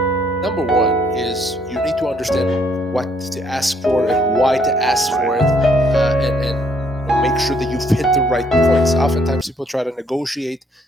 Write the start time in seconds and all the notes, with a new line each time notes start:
Already playing: F#2 B4
0.69 E4 A4 F#5
1.76 E5
2.28 F#2 C#5
3.84 E4 G#4 D#5
4.10 F#5
4.35 E5
4.60 F#5
4.88 G#5
5.12 F#5
5.39 C#2 E5
5.64 D#5
5.94 C#5
7.09 E4 F#4 G#5
8.04 F#5
8.51 E2 F#4 G#4 E5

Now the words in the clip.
Number one is you need to understand what to ask for and why to ask right. for it, uh, and and you know make sure that you've hit the right points. Oftentimes, people try to negotiate